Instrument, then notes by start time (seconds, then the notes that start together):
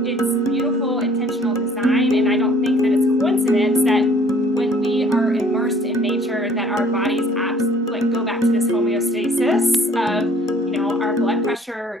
kalimba
Already playing: A#3
0.19 A#3 A#4
0.46 C#4
0.60 A#4
1.01 A#3
1.29 A#4
1.42 A#3
1.56 A#4
1.83 A#3 C4
2.11 G#4
2.66 C4
2.79 G#4
3.20 G#3
3.48 A#3 G#4
3.75 C4
3.88 G#4
4.29 G#3
4.57 G#4
4.72 G#3
4.85 G#4
5.12 A#3
5.40 F#4
5.95 A#3
6.09 A#4
6.50 A#3
6.77 A#3 A#4
7.05 C#4
7.18 A#4
7.60 A#3
7.87 A#4
8.01 A#3
8.15 A#4
8.42 A#3
8.69 F4
9.24 C#4
9.38 F4
9.52 A#3
9.94 A#4
10.07 F#3
10.21 C#4
10.48 A#4
10.76 C#4
10.90 A#4
11.17 A#3
11.44 G#4